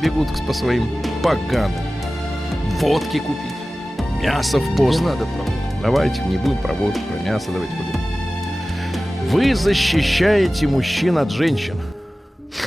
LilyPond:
<<
  \new Staff \with { instrumentName = "Violin section" } { \time 4/4 \key f \major \tempo 4 = 61 <a' a''>4 <a' a''>8 <g' g''>8 <f'' f'''>8 <a' a''>4. | <bes' bes''>4. <a' a''>8 <g' g''>8 <g' g''>4 <a' a''>8~ | <a' a''>4 <g' g''>4 <f'' f'''>4 r4 | }
  \new Staff \with { instrumentName = "Violin section" } { \time 4/4 \key f \major <d' a' f''>1 | <bes c' g''>1 | <c' a' f''>1 | }
  \new Staff \with { instrumentName = "Tine electric piano" } { \time 4/4 \key f \major <f a d' f' a'>4 <f a d' f' a'>4 <f a d' f' a'>8 <f a d' f' c''>8 <f a d' f' a'>4 | <g bes c' f' g'>4 <g bes c' f' g'>4 <g bes c' f' bes'>8 <g bes c' f' bes'>8 <g bes c' f' g'>4 | <f a c' f' a'>4 <f a c' f' a'>4 <f a c' f' c''>8 <f a c' f' a'>8 <f a c' f' a'>4 | }
  \new Staff \with { instrumentName = "Tine electric piano" } { \clef bass \time 4/4 \key f \major d4. r2 r8 | c4. r2 r8 | r1 | }
  \new Staff \with { instrumentName = "String section" } { \time 4/4 \key f \major << { <d f'>1 | <c f'>1 | <f a'>1 | } \\ { a2 g2 | bes1 | c'1 | } >> }
  \new Staff \with { instrumentName = "Fingered electric bass" } { \clef bass \time 4/4 \key f \major d,8. d,8. a,,8 d,4. r8 | c,8. c,8. g,,8 c,4. r8 | f,8. f,8. c,8 f,4. r8 | }
  \new DrumStaff \with { instrumentName = "Drums" } \drummode { \time 4/4 <bd cymr>8 cymr8 <cymr sn>8 <bd cymr>16 cymr16 cymr8 <bd cymr>8 <cymr sn>8 cymr8 | <bd cymr>8 cymr8 <cymr sn>8 <bd cymr>16 cymr16 cymr8 <bd cymr>8 <cymr sn>8 cymr8 | <bd cymr>8 cymr16 cymr16 <cymr sn>8 <bd cymr>16 cymr16 <bd cymr>8 <bd cymr>8 <cymr sn>16 tommh16 <cymr toml>16 tomfh16 | }
>>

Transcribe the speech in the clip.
бегут по своим поганым. Водки купить. Мясо в пост. Не надо проводку. Давайте не будем про водку, про мясо давайте поговорим. Вы защищаете мужчин от женщин.